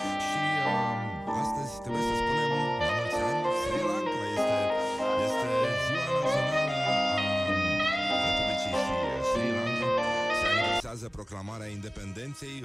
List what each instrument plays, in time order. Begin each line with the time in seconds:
Already playing: violin G4
0.04 tine electric piano G2
0.65 hammered dulcimer G3 A#3 D4
1.27 tine electric piano A2, hammered dulcimer G3 D4 A#4
1.89 tine electric piano A#2, violin A#4
2.50 hammered dulcimer F3 A#3 D4
2.80 violin D5
2.89 violin D#5
2.99 violin D5
3.05 violin D#5
3.12 hammered dulcimer F3 A#3 D4, violin D5
3.44 violin C5
3.75 tine electric piano G#2
4.06 violin A#4
4.36 hammered dulcimer G#3 C4 D#4, violin G#4
4.70 violin A#4
4.99 hammered dulcimer G#3 C4 D#4, violin C5
5.33 violin A#4
5.49 violin C5
5.61 tine electric piano C3, violin D5
5.95 violin D#5
6.10 violin C5
6.22 hammered dulcimer G3 C4 D#4, violin D5
6.54 violin D#5
6.70 violin F5
6.85 hammered dulcimer G3 C4 D#4
7.17 violin D#5
7.48 tine electric piano G2, violin D#5
7.80 violin F5
8.10 hammered dulcimer G3 C4 D#4
8.73 hammered dulcimer G3 C4 D4, violin C5 D5
8.85 violin C5
9.03 violin A#4
9.20 violin C5
9.35 tine electric piano A#2, violin D5
9.67 violin D#5
9.83 violin C5
9.97 hammered dulcimer F3 A#3 D4, violin D5
10.30 violin D#5
10.46 violin F5
10.60 hammered dulcimer F3 A#3 D4